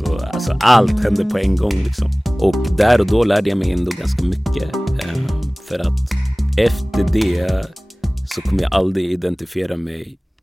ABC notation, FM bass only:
X:1
M:4/4
L:1/16
Q:1/4=109
K:Cm
V:1 name="FM bass" clef=bass
C,,2 z C, z C, z C,, z2 C,,2 C,,2 _D,,2 | C,,2 C,,2 E,,2 z4 C,,2 z C,, D,, _D,, | C,,2 z C, z C, z C,, z2 C,,2 C,,2 _D,,2 | C,,2 C,,2 E,,2 z4 C,,2 z C,, D,, _D,, |]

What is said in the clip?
Och, alltså allt mm. hände på en gång. Liksom. Och där och då lärde jag mig ändå ganska mycket. Eh, för att efter det så kommer jag aldrig identifiera mig,